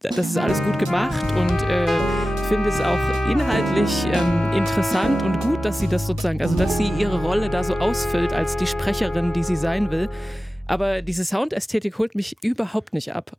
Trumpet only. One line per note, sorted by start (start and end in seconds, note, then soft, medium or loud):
0.36 0.47 F4 medium
0.49 0.83 D#4 medium
0.87 1.14 F4 medium
1.13 1.51 D#4 medium
1.49 1.87 G4 medium
1.88 2.22 G#4 loud
2.26 3.41 G4 loud
3.40 3.91 E4 medium
3.90 4.15 D#4 medium
4.17 6.16 E4 medium
6.59 10.41 G#4 medium